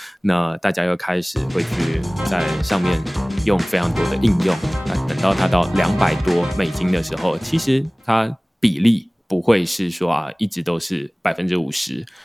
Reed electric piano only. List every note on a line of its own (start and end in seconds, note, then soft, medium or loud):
1.36 1.58 C3 medium
1.59 1.71 A#2 medium
1.81 1.93 C3 medium
1.94 2.25 F3 medium
2.26 2.38 G3 medium
2.39 2.47 C3 medium
2.49 2.59 D#3 medium
3.16 3.37 G3 medium
3.38 3.49 D#3 medium
3.83 3.94 A#2 medium
4.06 4.49 G3 medium
4.63 4.71 D#3 loud
4.86 4.93 G3 medium
4.95 5.16 C3 medium
5.17 5.29 A#2 medium
5.40 5.51 C3 loud
5.53 5.84 F3 medium
5.85 5.96 G3 medium
5.98 6.05 C3 medium
6.07 6.18 D#3 medium
6.74 6.95 G3 medium
6.97 7.07 D#3 medium
7.41 7.52 A#2 medium
7.64 7.75 G3 loud
8.21 8.30 D#3 medium
8.44 8.53 C4 medium